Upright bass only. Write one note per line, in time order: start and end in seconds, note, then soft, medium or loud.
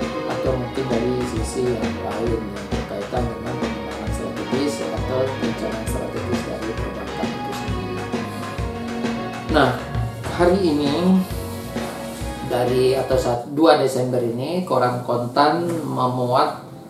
0.01 0.39 D#2 medium
0.46 0.84 C#2 loud
0.91 1.16 B1 medium
1.21 1.34 D#2 medium
1.36 1.75 C#2 loud
1.82 2.07 F2 medium
2.11 2.24 D#2 medium
2.27 2.65 C#2 loud
2.72 3.10 D2 medium
3.17 3.55 D#2 loud
3.62 4.00 C#2 medium
4.07 4.45 A#1 medium
4.52 4.91 G1 medium
4.97 5.42 G#1 medium
5.42 5.81 B1 loud
5.88 6.13 A#1 loud
6.17 6.31 F#1 medium
6.33 6.71 C2 medium
6.77 7.16 C#2 loud
7.23 7.62 A#1 medium
7.68 8.06 G#1 loud
8.13 8.52 G#1 medium
8.58 8.97 F#1 loud
9.04 9.42 A#1 medium
9.49 9.87 C#2 medium
9.95 10.33 F1 medium
10.40 10.78 F#1 medium
10.85 11.11 G#1 medium
11.15 11.28 F1 medium
11.30 11.56 F#1 medium
11.60 11.76 A#1 medium
11.76 12.15 C#2 medium
12.21 12.60 B1 medium
12.67 12.92 C#2 medium
12.96 13.10 D#2 medium
13.12 13.35 B1 medium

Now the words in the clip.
atau mungkin dari sisi yang lain yang berkaitan dengan pengembangan strategis atau perencanaan strategis dari perbankan itu sendiri. Nah, hari ini dari atau saat 2 Desember ini koran kontan memuat